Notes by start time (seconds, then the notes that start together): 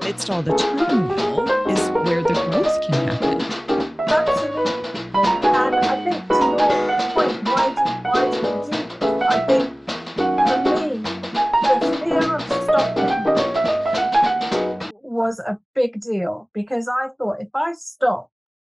0.01 B1, snare, hi-hat pedal
0.19 snare
0.30 C#2, brush sweep, snare
0.49 C#3 A3 B3 G#4 A4
0.59 E2 G#4, snare, hi-hat pedal
0.77 F4, snare
0.87 D#2, brush sweep, snare
0.92 F#4
1.10 G4
1.17 A#2 G#4, snare, hi-hat pedal
1.37 A#4
1.46 G#2 C5, brush sweep, snare
1.65 D#3 G#3 C4 D#4 F#4
1.75 F#2 F#4, snare, hi-hat pedal
1.95 A#4
2.04 E2 B4, brush sweep, snare
2.25 A#4
2.33 D#2 C#5, snare, hi-hat pedal
2.51 D5, snare
2.62 C#2 D#5, brush sweep, snare
2.91 B1 D#3 B3 C#4 E4, snare, hi-hat pedal
3.10 snare
3.20 A#1 E3 A#3 C#4 G#4, brush sweep, snare
3.39 snare
3.49 C#2, snare, hi-hat pedal
3.68 D#3 A#3 C#4 G4, snare
3.78 D#2, brush sweep, snare
3.99 E5
4.07 A#1 D#5, snare, hi-hat pedal
4.26 C#5, snare
4.36 G#1, brush sweep, snare
4.57 B4
4.65 A#1, snare, hi-hat pedal
4.84 snare
4.94 B1, brush sweep, snare
5.14 B5
5.23 C#2, snare, hi-hat pedal
5.27 A#5
5.42 D#3 G#3 B3 F#4 G#5, snare
5.52 D#2, brush sweep, snare
5.72 F#5
5.81 G#2, snare, hi-hat pedal
6.10 F#2, brush sweep, snare
6.30 D#3 G#3 B3 F#4 B5
6.39 D#2 A#5, hi-hat pedal
6.58 G#5, snare
6.69 G#2 D#3 G#3 B3 F#4, brush sweep, kick, snare, crash
6.89 F#5
6.98 E2, snare, hi-hat pedal
7.08 snare
7.16 D#3 G#3 B3 F#4, snare
7.26 D#2, brush sweep, snare
7.45 B5, snare
7.55 C#2 A#5, snare, hi-hat pedal
7.77 G#5
7.85 B1, brush sweep, snare
8.05 F#5
8.13 A1 D3 A3 B3 F#4, snare, hi-hat pedal
8.32 snare
8.42 G#1 D3 G#3 B3 D4, brush sweep, snare
8.71 A#1, snare, hi-hat pedal
8.90 snare
9.01 A1 C#3 A3 B3 G#4 E5, brush sweep, snare
9.21 F#5
9.29 B1 E5, snare, hi-hat pedal
9.48 C#3 A3 B3 C#4, snare
9.58 C#2, brush sweep, snare
9.87 E2, snare, hi-hat pedal
10.06 snare
10.16 F#2 D#3 A#3 C#4 F#4, brush sweep, snare
10.20 F#5
10.38 G#5
10.45 A#2 F5, snare, hi-hat pedal
10.49 F#5
10.65 D#3 G#3 C4 F#4, snare
10.75 G#2, brush sweep, snare
11.04 F#2, snare, hi-hat pedal
11.23 snare
11.33 E2 G#5, brush sweep, snare
11.53 A#5
11.62 D#2 G#5, snare, hi-hat pedal
11.81 D#3 B3 C#4 E4, snare
11.91 C#2, brush sweep, snare
12.01 B1
12.10 G#1 D#3 B3 C#4 E4
12.19 B1, snare, hi-hat pedal
12.38 kick, snare
12.49 A#1 C#5, brush sweep, snare
12.68 D#5
12.77 B1, snare, hi-hat pedal
12.82 E5
12.96 D#3 A#3 C#4 G4 F#5, snare
13.06 D#2, brush sweep, snare
13.10 G5
13.25 D#3 A#3 C#4 G4 D#5, kick
13.35 A#1 C#5, snare, hi-hat pedal
13.54 E5, snare
13.64 G#1, brush sweep, snare
13.68 D#5
13.86 E5
13.93 C#2, snare, hi-hat pedal
13.97 F#5
14.11 G#5, muted upright bass stroke, snare
14.22 D#2 F#5, brush sweep, snare
14.41 snare
14.51 F#2 F#3 B3 D#4 G#4, snare, hi-hat pedal
14.80 G#2, brush sweep, snare